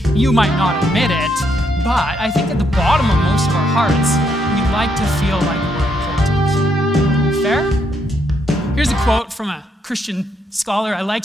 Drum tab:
HH |x-x-x-o-x-x-x-o-|x-x-x-o-x-x-x-x-|x-x-x-o-x-x-x-x-|
SD |---oo----o--o---|----o-o-----o---|--o-o----o--o---|
BD |o-------o-----o-|o-------o--o--o-|o-------o--o--o-|